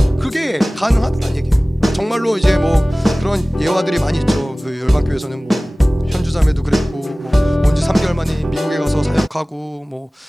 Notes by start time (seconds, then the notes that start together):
Already playing: E3
0.00 E1 D4 F#4 G4
0.31 shaker
0.61 snare, closed hi-hat
0.90 E1 E3 D4 F#4 G4, kick, shaker
1.22 closed hi-hat
1.52 kick, shaker
1.81 E3 D4 F#4 G4, snare, closed hi-hat
2.13 E3 D4 F#4 G4, shaker
2.43 E1 E3 D4 F#4 G4, kick, closed hi-hat
2.74 kick, shaker
2.92 E4
3.05 snare, closed hi-hat
3.36 closed hi-hat, shaker
3.53 E3 D4 F#4 G4
3.66 E3 D4 F#4 G4, closed hi-hat
3.97 G1, closed hi-hat, shaker
4.14 B3
4.28 snare, closed hi-hat
4.58 shaker
4.87 E1 E3 D4 F#4 G4, kick, closed hi-hat
5.21 shaker
5.50 snare, closed hi-hat
5.80 E1 E3 D4 F#4 G4, kick, shaker
6.11 closed hi-hat
6.41 kick, shaker
6.71 E3 D4 F#4 G4, snare, closed hi-hat
7.02 E3 D4 F#4 G4, shaker
7.33 E1 E3 D4 F#4 G4, kick, closed hi-hat
7.64 kick, shaker
7.82 E4
7.95 snare, closed hi-hat
8.25 snare, closed hi-hat, shaker
8.43 E3 D4 F#4 G4
8.55 E3 D4 F#4 G4, closed hi-hat
8.86 G1, shaker
9.05 B3
9.17 snare, closed hi-hat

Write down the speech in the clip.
그게 가능하다는 얘기예요. 정말로 이제 뭐 그런 예화들이 많이 있죠. 그 열방교회에서는 뭐 현주자매도 그랬고 뭐 온 지 3개월 만에 미국에 가서 사역하고 뭐